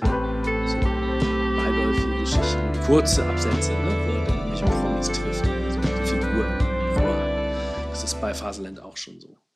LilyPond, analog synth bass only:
\new Staff \with { instrumentName = "Analog synth bass" } { \clef bass \time 6/8 \key a \minor \tempo 4. = 52 a,,4 b,,4. c,8 | d,4 e,4. f,,8 | g,,4 b,,4. b,,8 | c,4 d,4. b,,8 | }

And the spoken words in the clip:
So, so beiläufige Geschichten, kurze Absätze, ne, wo er dann irgendwelche Promis trifft oder so, die Figur im Roman. Das ist bei Faserland auch schon so.